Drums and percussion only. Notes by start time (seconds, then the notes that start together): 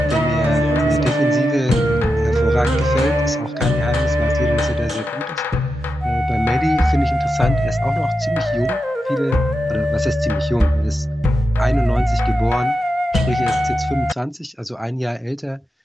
0.10 riq, darbuka tek
0.76 darbuka tek
1.06 riq, darbuka tek
1.69 riq, darbuka dum
2.01 darbuka tek
2.65 riq, darbuka tek
2.97 riq, darbuka tek
3.61 riq, darbuka dum
3.94 riq, darbuka tek
4.26 darbuka ka
4.58 riq, darbuka tek
4.89 riq, darbuka tek
4.98 darbuka ka
5.07 darbuka tek
5.13 darbuka ka
5.21 darbuka tek
5.29 darbuka ka
5.38 darbuka tek
5.45 darbuka ka
5.53 darbuka dum
5.84 darbuka tek
6.16 darbuka ka
6.47 darbuka tek
6.79 darbuka tek
7.42 darbuka dum
8.06 darbuka ka
8.36 darbuka tek
8.69 darbuka tek
9.32 darbuka dum
9.98 darbuka ka
10.30 darbuka tek
10.61 darbuka tek
11.25 darbuka dum
11.56 darbuka tek
12.19 darbuka tek
12.52 darbuka tek
13.14 riq, darbuka dum
13.46 riq, darbuka tek
13.79 darbuka ka